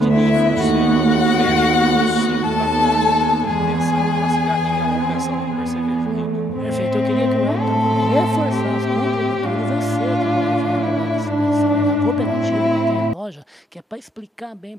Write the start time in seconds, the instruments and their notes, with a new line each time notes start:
Already playing: cello D2, viola B3
0.10 viola A3, violin E4 E5
0.35 viola B3
0.56 cello D#2, viola A3, violin F#4 F#5
0.80 viola B3
1.02 viola A3
1.26 viola B3
1.48 cello D#2, viola A3
1.71 viola B3
1.95 viola A3
2.18 viola B3
2.43 cello D#2, viola A3, violin A4 A5
2.68 viola B3
2.93 viola A3
3.20 viola B3
3.47 cello E2, viola G#3, violin G#4 G#5
3.74 viola B3
4.00 viola G#3
4.25 viola B3
4.51 cello E2, viola B3
5.01 viola C4
5.54 cello E2, viola B3
6.06 viola A3
6.56 cello A2, violin C4 E5, viola C4
7.58 viola C4, violin A4 E5
8.53 violin G4
9.42 cello A2, viola D4, violin F4 E5
10.82 violin E4
11.27 cello G#2, viola D4, violin D4 E5
12.18 cello A2, viola C4, violin E4 E5